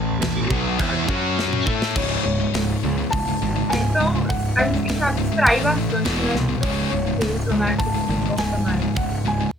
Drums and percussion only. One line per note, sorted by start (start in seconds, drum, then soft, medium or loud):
0.22 snare loud
0.22 crash medium
0.50 kick loud
0.79 kick loud
0.79 crash medium
1.09 kick loud
1.39 snare medium
1.53 mid tom medium
1.67 kick medium
1.82 snare medium
1.96 kick loud
1.96 crash loud
2.54 snare loud
2.54 open hi-hat medium
3.13 kick loud
3.13 open hi-hat medium
3.72 snare medium
3.72 open hi-hat medium
4.30 kick loud
4.30 open hi-hat medium
4.89 snare loud
4.89 open hi-hat medium
5.46 kick loud
5.46 open hi-hat medium
6.05 snare medium
6.05 open hi-hat soft
6.35 snare soft
6.63 kick loud
6.63 open hi-hat medium
7.21 snare loud
7.21 open hi-hat medium
7.80 kick loud
7.80 open hi-hat medium
8.38 snare loud
8.38 open hi-hat medium
8.97 kick loud
8.97 open hi-hat medium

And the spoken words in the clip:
Não tem necessidade, justamente. É, então, a gente tem que abstrair bastante, né? Selecionar aquilo que importa mais.